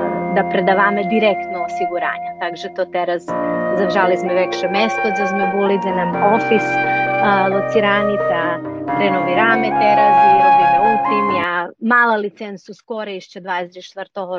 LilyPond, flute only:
\new Staff \with { instrumentName = "Flute" } { \time 6/8 \key f \minor \tempo 4. = 43 f''2~ f''8 r8 | \key bes \minor ees''8. f''16 g''4. bes''8 | g''4. ees''4. | f''8. ges''16 aes''4. c'''8 | }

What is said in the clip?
da predavame direktno osiguranja. Takže to teraz sme vekše mesto, da sme boli, da nam ofis locirani, ta renovirame teraz i robíme u tim. Ja mala licencu skore ešte 24.